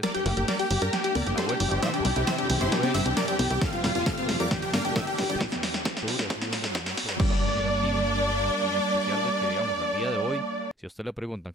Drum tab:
CC |----------------|----------------|----------------|----------------|
HH |xxoxxxoxxxoxxxox|xxoxxxoxxxoxxxox|xxoxxxoxxxoxxxox|xxoxxxoxxxoxxxox|
SD |o---o---o---o---|o---o---o---o---|o-o-o-o-o-o-o-o-|oooooooooooooooo|
CG |----------o-----|---------o----o-|----------o-----|-o-------o----o-|
BD |----------------|----------------|o---o---o---o---|o---o---o---o---|

CC |x---------------|----------------|
HH |----------------|----------------|
SD |----------------|----------------|
CG |----------------|----------------|
BD |o---------------|----------------|